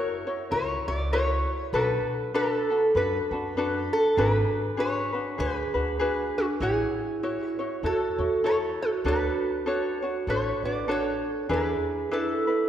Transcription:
0.00 0.26 E4 medium
0.00 0.26 F#4 medium
0.00 0.26 A#4 medium
0.00 0.55 A#4 medium
0.00 0.26 C#5 medium
0.27 0.51 E4 soft
0.27 0.51 F#4 medium
0.27 0.51 C#5 medium
0.51 0.75 C#2 medium
0.51 0.87 E4 medium
0.51 0.87 F#4 medium
0.51 0.87 A#4 medium
0.51 0.87 C#5 loud
0.51 0.88 C#5 medium
0.88 1.43 C#2 medium
0.88 1.12 E4 soft
0.88 1.12 F#4 soft
0.88 1.13 D5 medium
1.13 1.74 E4 medium
1.13 1.74 F#4 medium
1.13 1.73 A#4 medium
1.13 1.70 C#5 medium
1.13 1.73 C#5 medium
1.73 1.96 B1 loud
1.73 2.34 D4 medium
1.73 2.35 F#4 medium
1.73 2.34 A4 medium
1.73 2.34 B4 medium
1.73 2.30 B4 medium
2.34 2.70 D4 medium
2.34 2.70 F#4 medium
2.34 2.69 A4 medium
2.34 2.97 A4 loud
2.34 2.70 B4 medium
2.70 2.95 D4 soft
2.70 2.96 F#4 soft
2.70 2.95 A4 soft
2.95 3.18 F#2 medium
2.95 3.32 D4 medium
2.95 3.31 F#4 medium
2.95 3.31 A4 medium
2.95 3.31 B4 medium
2.95 3.93 B4 medium
3.31 3.87 F#2 medium
3.31 3.56 D4 soft
3.31 3.57 F#4 soft
3.31 3.57 A4 soft
3.57 4.18 D4 medium
3.57 4.18 F#4 medium
3.57 4.17 A4 medium
3.57 4.19 B4 medium
3.93 4.18 A4 loud
4.17 4.40 G#1 loud
4.17 4.77 D4 medium
4.17 4.79 F#4 medium
4.17 4.76 G#4 medium
4.17 4.80 B4 medium
4.17 4.78 B4 medium
4.77 5.14 D4 medium
4.77 5.13 F#4 medium
4.77 5.13 G#4 medium
4.77 5.11 B4 medium
4.77 5.39 C#5 medium
5.13 5.37 D4 soft
5.13 5.39 F#4 soft
5.13 5.38 B4 soft
5.38 5.62 D2 loud
5.38 5.75 D4 medium
5.38 5.74 F#4 medium
5.38 5.74 G#4 medium
5.38 6.32 G#4 medium
5.38 6.32 B4 loud
5.38 5.73 B4 medium
5.74 6.31 D2 medium
5.74 5.99 D4 soft
5.74 6.00 F#4 soft
5.74 6.00 B4 medium
5.99 6.61 D4 medium
5.99 6.60 F#4 medium
5.99 6.61 G#4 medium
5.99 6.61 B4 medium
6.37 6.48 D4 medium
6.37 6.45 F#4 medium
6.60 6.84 A1 loud
6.60 7.22 E4 medium
6.60 7.79 E4 medium
6.60 7.23 F#4 medium
6.60 7.48 G#4 medium
6.60 7.24 C#5 medium
7.23 7.58 E4 medium
7.23 7.59 F#4 medium
7.23 7.58 C#5 medium
7.48 7.86 F#4 medium
7.59 7.83 E4 soft
7.59 7.83 F#4 medium
7.59 7.83 C#5 medium
7.83 8.06 E2 medium
7.83 8.19 E4 medium
7.83 8.18 F#4 medium
7.83 8.41 F#4 medium
7.83 8.19 A4 medium
7.83 8.47 A4 medium
7.83 8.17 C#5 medium
8.18 8.75 E2 medium
8.18 8.43 E4 soft
8.18 8.44 F#4 soft
8.18 8.44 C#5 soft
8.44 9.05 E4 medium
8.44 9.05 F#4 medium
8.44 9.05 A4 medium
8.44 8.61 A4 medium
8.44 9.05 C#5 medium
8.44 8.56 C#5 medium
8.82 8.93 F#4 medium
8.82 8.89 A4 medium
9.04 9.28 D2 loud
9.04 9.66 D4 medium
9.04 10.23 F#4 medium
9.04 9.66 F#4 medium
9.04 9.65 A4 medium
9.04 10.29 B4 medium
9.04 9.66 C#5 medium
9.66 10.02 D4 medium
9.66 10.02 F#4 medium
9.66 10.02 A4 medium
9.66 10.01 C#5 medium
10.02 10.28 D4 soft
10.02 10.28 F#4 medium
10.02 10.27 C#5 medium
10.27 10.50 A1 medium
10.27 10.64 D4 medium
10.27 10.64 F#4 medium
10.27 10.61 A4 medium
10.27 10.64 A4 medium
10.27 10.65 C#5 medium
10.63 11.19 A1 medium
10.63 10.87 D4 soft
10.63 10.88 F#4 soft
10.63 10.87 B4 medium
10.63 10.88 D5 medium
10.88 11.49 D4 medium
10.88 11.50 F#4 medium
10.88 11.49 A4 medium
10.88 11.46 A4 medium
10.88 11.50 C#5 medium
10.88 11.53 C#5 medium
11.49 11.73 E2 loud
11.49 12.10 D4 medium
11.49 12.11 E4 medium
11.49 12.14 G#4 medium
11.49 12.07 G#4 medium
11.49 12.11 B4 medium
11.53 12.14 B4 medium
12.11 12.47 D4 medium
12.11 12.47 E4 medium
12.11 12.68 E4 medium
12.11 12.68 A4 medium
12.11 12.46 B4 medium
12.47 12.68 D4 soft
12.47 12.68 E4 soft
12.47 12.68 B4 soft

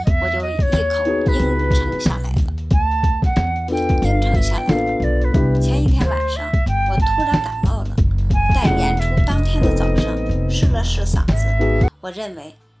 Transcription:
0.04 0.70 E2 loud
0.04 0.11 D#5 medium
0.04 kick loud
0.04 closed hi-hat medium
0.10 0.41 E5 loud
0.28 closed hi-hat soft
0.40 0.63 D#5 loud
0.40 closed hi-hat medium
0.59 1.29 C#5 loud
0.59 kick medium
0.59 closed hi-hat medium
0.72 1.36 D#2 medium
0.72 snare loud
0.72 closed hi-hat loud
0.93 closed hi-hat soft
1.05 1.99 B3 medium
1.05 2.00 D#4 medium
1.05 2.00 F#4 medium
1.05 2.01 G#4 medium
1.05 closed hi-hat medium
1.26 2.26 B4 medium
1.26 kick loud
1.26 closed hi-hat medium
1.39 1.90 C#2 loud
1.39 closed hi-hat medium
1.59 closed hi-hat soft
1.70 kick medium
1.70 closed hi-hat medium
1.92 muted upright bass stroke soft
1.92 closed hi-hat medium
2.05 2.37 B1 medium
2.05 snare loud
2.05 closed hi-hat medium
2.24 closed hi-hat soft
2.36 2.69 D#2 medium
2.36 kick medium
2.36 closed hi-hat medium
2.58 closed hi-hat soft
2.71 3.34 D2 medium
2.71 3.21 A5 loud
2.71 kick loud
2.71 closed hi-hat medium
2.91 closed hi-hat soft
3.03 kick medium
3.03 closed hi-hat medium
3.22 3.67 F#5 loud
3.22 kick medium
3.22 snare soft
3.22 closed hi-hat medium
3.36 3.99 E2 loud
3.36 snare loud
3.36 closed hi-hat loud
3.56 closed hi-hat soft
3.68 4.63 B3 medium
3.68 4.63 D4 medium
3.68 4.64 F4 medium
3.68 4.64 A4 medium
3.68 closed hi-hat medium
3.72 4.06 G5 medium
3.89 kick medium
3.89 closed hi-hat medium
4.02 4.53 G1 loud
4.02 4.37 F5 loud
4.02 closed hi-hat medium
4.23 closed hi-hat soft
4.34 4.59 E5 medium
4.34 kick medium
4.34 closed hi-hat medium
4.55 4.72 G5 medium
4.55 muted upright bass stroke soft
4.55 closed hi-hat medium
4.67 4.99 A1 medium
4.67 4.76 A#3 medium
4.67 5.32 D4 medium
4.67 5.35 F4 medium
4.67 5.35 A4 medium
4.67 5.05 F5 medium
4.67 snare loud
4.67 closed hi-hat medium
4.74 5.31 B3 medium
4.87 closed hi-hat soft
5.00 5.32 B1 medium
5.00 5.26 D5 medium
5.00 closed hi-hat medium
5.22 5.56 B4 medium
5.22 closed hi-hat soft
5.33 5.97 C2 loud
5.33 5.75 B3 medium
5.33 5.75 D4 medium
5.33 5.76 E4 medium
5.33 5.76 G4 medium
5.33 kick loud
5.33 closed hi-hat medium
5.55 closed hi-hat soft
5.68 closed hi-hat medium
5.86 kick loud
5.86 closed hi-hat medium
6.00 6.63 D2 medium
6.00 6.37 C5 medium
6.00 snare loud
6.00 closed hi-hat loud
6.21 closed hi-hat soft
6.33 6.67 E5 medium
6.33 closed hi-hat medium
6.53 kick loud
6.53 closed hi-hat medium
6.66 7.17 G1 medium
6.66 6.98 G5 loud
6.66 closed hi-hat medium
6.86 closed hi-hat soft
6.98 7.62 A5 loud
6.98 kick medium
6.98 closed hi-hat medium
7.19 muted upright bass stroke soft
7.19 closed hi-hat medium
7.32 7.63 A1 medium
7.32 snare loud
7.32 closed hi-hat medium
7.52 closed hi-hat soft
7.63 7.96 G1 medium
7.63 kick medium
7.63 closed hi-hat medium
7.86 closed hi-hat soft
7.98 8.61 F#1 loud
7.98 kick loud
7.98 closed hi-hat medium
8.18 closed hi-hat soft
8.30 8.67 G#5 loud
8.30 kick medium
8.30 closed hi-hat medium
8.49 kick medium
8.49 snare soft
8.49 closed hi-hat medium
8.62 9.27 E1 loud
8.62 8.88 A3 medium
8.62 8.89 C#4 medium
8.62 8.89 E4 medium
8.62 8.90 G#4 medium
8.62 9.01 F#5 loud
8.62 snare loud
8.62 closed hi-hat loud
8.85 closed hi-hat soft
8.97 9.33 E5 loud
8.97 closed hi-hat medium
9.17 kick loud
9.17 closed hi-hat medium
9.30 9.93 F1 loud
9.30 10.96 D#5 medium
9.30 closed hi-hat medium
9.51 closed hi-hat soft
9.61 10.56 B3 medium
9.61 10.57 C4 medium
9.61 10.57 D#4 medium
9.61 10.57 A4 medium
9.61 kick medium
9.61 closed hi-hat medium
9.84 closed hi-hat medium
9.96 10.27 A1 loud
9.96 snare loud
9.96 closed hi-hat medium
10.17 closed hi-hat soft
10.29 10.60 F1 loud
10.29 closed hi-hat medium
10.50 closed hi-hat soft
10.62 11.25 E1 loud
10.62 kick loud
10.62 closed hi-hat medium
10.83 closed hi-hat soft
10.95 closed hi-hat medium
11.13 kick loud
11.13 closed hi-hat medium
11.28 11.88 G#1 loud
11.28 11.85 E5 medium
11.28 snare loud
11.28 closed hi-hat loud
11.48 closed hi-hat soft
11.59 11.85 B3 medium
11.59 11.86 D#4 medium
11.59 11.86 F#4 medium
11.59 11.86 G#4 medium
11.59 closed hi-hat medium
11.81 11.88 F#5 medium
11.81 kick loud
11.81 closed hi-hat medium

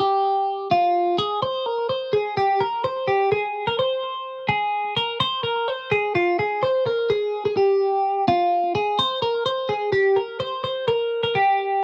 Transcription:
0.00 0.67 G4 medium
0.71 1.16 F4 medium
1.18 1.42 G#4 medium
1.42 1.66 C5 loud
1.66 1.89 A#4 medium
1.89 2.13 C5 medium
2.13 2.37 G#4 medium
2.37 2.61 G4 medium
2.61 2.84 A#4 medium
2.84 3.08 C5 medium
3.08 3.31 G4 medium
3.32 3.65 G#4 medium
3.67 3.79 A#4 medium
3.79 4.46 C5 medium
4.49 4.94 G#4 medium
4.96 5.20 A#4 medium
5.20 5.43 C5 loud
5.43 5.68 A#4 medium
5.68 5.92 C5 medium
5.91 6.15 G#4 medium
6.15 6.39 F4 medium
6.39 6.63 G#4 medium
6.63 6.86 C5 medium
6.86 7.10 A#4 medium
7.10 7.43 G#4 medium
7.45 7.57 G#4 medium
7.57 8.24 G4 medium
8.28 8.72 F4 medium
8.75 8.99 G#4 medium
8.99 9.22 C5 loud
9.22 9.46 A#4 medium
9.46 9.70 C5 medium
9.69 9.92 G#4 medium
9.93 10.17 G4 medium
10.16 10.39 A#4 medium
10.40 10.63 C5 medium
10.64 10.87 C5 medium
10.88 11.21 A#4 loud
11.23 11.35 A#4 medium
11.35 11.83 G4 medium

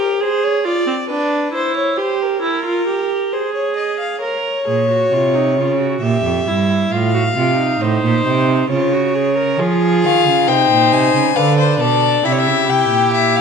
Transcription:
0.00 0.22 G4 medium
0.00 0.21 A#4 medium
0.20 0.66 G#4 medium
0.20 0.45 C5 medium
0.44 0.65 C#5 medium
0.65 0.86 F4 medium
0.65 1.09 D5 medium
0.87 0.95 C4 medium
1.09 1.52 D4 medium
1.09 1.53 B4 medium
1.53 1.99 E4 medium
1.53 1.76 C5 medium
1.77 1.98 C#5 medium
1.97 2.41 G4 medium
1.97 2.23 C5 medium
2.22 3.34 A#4 medium
2.42 2.64 E4 medium
2.65 2.87 F4 medium
2.87 3.34 G4 medium
3.32 4.21 G#4 medium
3.32 3.54 C5 medium
3.54 3.76 C#5 medium
3.76 3.99 D#5 medium
3.99 4.21 F5 medium
4.21 4.64 A#4 medium
4.21 5.97 C#5 medium
4.67 5.09 A#2 medium
4.67 4.89 G#4 medium
4.90 5.14 F#4 medium
5.12 5.59 C3 medium
5.12 5.36 F4 medium
5.35 5.57 D#4 medium
5.57 6.01 C#3 medium
5.57 5.79 F4 medium
5.80 6.04 F#4 medium
6.02 6.24 A#2 medium
6.02 6.49 G4 medium
6.02 6.93 E5 medium
6.24 6.46 F2 medium
6.46 6.90 G2 medium
6.46 6.94 E4 medium
6.91 7.35 A2 medium
6.91 7.13 F4 medium
6.91 7.82 F5 medium
7.14 7.22 F#4 medium
7.36 7.79 C3 medium
7.36 7.57 F4 medium
7.58 8.67 D#4 medium
7.81 8.02 A2 medium
7.81 8.70 C5 medium
8.03 8.25 A#2 medium
8.26 8.69 C3 medium
8.70 9.61 C#3 medium
8.70 8.94 F4 medium
8.70 9.61 C#5 medium
8.93 9.16 F#4 medium
9.15 9.37 G#4 medium
9.37 9.61 A#4 medium
9.59 10.05 F3 medium
9.59 10.49 F4 medium
9.59 10.49 G#4 medium
10.04 10.28 D#3 medium
10.04 10.49 F5 medium
10.26 10.50 C#3 medium
10.47 10.70 C3 medium
10.47 11.35 D#4 medium
10.47 11.37 C5 medium
10.47 10.94 G5 medium
10.70 10.93 A#2 medium
10.92 11.13 C3 medium
10.92 11.37 G#5 medium
11.15 11.35 C#3 medium
11.35 11.79 D3 medium
11.35 12.25 D4 medium
11.35 11.81 B4 medium
11.35 11.57 F5 medium
11.58 11.79 C5 medium
11.80 12.23 B2 medium
11.80 12.24 A4 medium
11.80 12.26 D5 medium
12.23 12.48 C3 medium
12.23 12.68 E4 medium
12.23 13.41 G4 medium
12.23 12.33 E5 medium
12.32 12.40 C#5 medium
12.38 12.71 E5 medium
12.46 12.70 C#3 medium
12.68 12.90 C3 medium
12.68 13.41 E4 medium
12.68 13.13 G5 medium
12.90 13.41 A#2 medium
13.14 13.37 E5 medium
13.36 13.41 F5 medium

